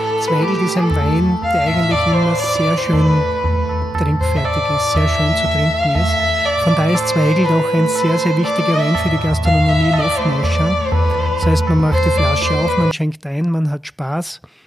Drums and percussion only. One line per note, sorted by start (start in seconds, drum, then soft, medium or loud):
0.40 tabla tin medium
0.90 tabla na medium
0.90 tabla ge medium
1.42 tabla tin medium
1.42 tabla ge medium
1.68 tabla na soft
1.81 tabla ke medium
1.93 tabla na medium
1.93 tabla ge medium
2.19 tabla ge soft
2.44 tabla te medium
2.55 tabla te medium
2.68 tabla ke soft
2.81 tabla te soft
2.93 tabla tin medium
2.93 tabla ge medium
3.44 tabla tin medium
3.44 tabla ge medium
3.69 tabla na medium
3.82 tabla ke medium
3.95 tabla na medium
3.95 tabla ge medium
4.20 tabla ge soft
4.45 tabla na medium
4.95 tabla na medium
4.95 tabla ge medium
5.45 tabla tin medium
5.45 tabla ge medium
5.95 tabla tin medium
5.95 tabla ge medium
6.20 tabla na soft
6.45 tabla na medium
6.95 tabla na medium
7.44 tabla tin medium
7.95 tabla na medium
8.45 tabla tin medium
8.95 tabla na medium
8.95 tabla ge medium
9.19 tabla te medium
9.31 tabla ge soft
9.45 tabla tin medium
9.45 tabla ge medium
9.93 tabla na medium
10.43 tabla tin medium
10.43 tabla ge medium
10.92 tabla tin medium
10.92 tabla ge medium
11.43 tabla tin medium
11.43 tabla ge medium
11.67 tabla na medium
11.80 tabla ke medium
11.92 tabla na medium
11.92 tabla ge medium
12.17 tabla ge soft
12.42 tabla te medium
12.55 tabla te medium
12.67 tabla ke medium
12.79 tabla te medium